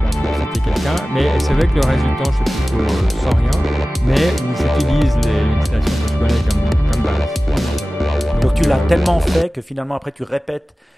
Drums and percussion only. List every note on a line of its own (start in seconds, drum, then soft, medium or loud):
0.12 closed hi-hat medium
0.55 kick medium
0.55 closed hi-hat medium
0.76 snare loud
0.97 closed hi-hat medium
1.40 closed hi-hat medium
1.61 kick loud
1.83 closed hi-hat medium
2.25 kick medium
2.25 closed hi-hat medium
2.46 snare loud
2.68 closed hi-hat medium
2.89 snare medium
3.00 kick medium
3.10 closed hi-hat medium
3.31 kick loud
3.53 closed hi-hat medium
3.95 kick medium
3.95 closed hi-hat medium
4.17 snare loud
4.38 closed hi-hat medium
4.80 closed hi-hat medium
5.02 kick loud
5.23 closed hi-hat medium
5.66 kick medium
5.66 closed hi-hat medium
5.87 snare loud
6.08 closed hi-hat medium
6.29 snare medium
6.40 kick medium
6.51 closed hi-hat medium
6.72 kick loud
6.93 closed hi-hat medium
7.36 kick medium
7.36 closed hi-hat medium
7.57 snare loud
7.78 closed hi-hat medium
8.21 closed hi-hat medium
8.42 kick loud
8.63 closed hi-hat medium
9.06 kick medium
9.06 closed hi-hat medium
9.27 snare medium